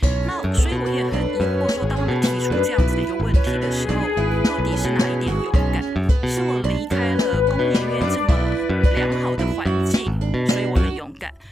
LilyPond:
<<
  \new Staff \with { instrumentName = "Analog synth pad" } { \time 5/4 \key b \dorian \tempo 4 = 109 cis''16 a'16 gis'16 a'16 b'8 cis''16 a'16 b'8 cis''8 gis'8 a'16 b'4~ b'16~ | b'16 r8. b'16 a'16 gis'4 b'8. a'16 gis'8 e'16 fis'16 gis'8 | r2 r8 b'4~ b'16 d''8. d''8 | b'16 b'4 r2. r8. | }
  \new Staff \with { instrumentName = "Twelve-string acoustic guitar" } { \time 5/4 \key b \dorian cis'4 b8 fis'8 d'8 cis'4 cis'8 b8 d'8 | e'4 cis'8 cis'8 d'8 e'4 cis'8 cis'8 fis'8 | cis'4 b8 fis'8 d'8 cis'4 cis'8 b8 d'8 | e'4 d'8 d'8 e'8 fis'4 d'8 d'8 fis'8 | }
  \new Staff \with { instrumentName = "Picked electric bass" } { \clef bass \time 5/4 \key b \dorian b,,8 r16 fis,16 r16 b,8. b,,16 r16 fis,8 r16 gis,,8 b,8. fis,16 r16 | b,,8 r16 gis,,16 r16 b,8. b,,16 r16 gis,,8 r16 b,,8 b,8. gis,,16 r16 | b,,8 r16 fis,16 r16 b,8. b,,16 r16 fis,8 r16 gis,,8 b,8. fis,16 r16 | b,,8 r16 fis,16 r16 b,8. b,,16 r16 fis,8 r16 gis,,8 b,8. fis,16 r16 | }
  \new DrumStaff \with { instrumentName = "Drums" } \drummode { \time 5/4 <cymc bd>8 hh8 <hh bd>8 hh8 hh8 hh8 <hh sn>8 hh8 <hh sn>8 hh8 | <hh bd>8 hh8 <hh bd>8 hh8 hh8 hh8 <hh sn>8 <hh sn>8 <hh sn>8 <hh sn>8 | <hh bd>8 <hh sn>8 <hh bd sn>8 hh8 hh8 hh8 <hh sn>8 hh8 <hh sn>8 <hh sn>8 | <hh bd>8 hh8 <hh bd>8 hh8 hh8 hh8 <hh sn>8 hh8 <hh sn>8 <hh bd>8 | }
>>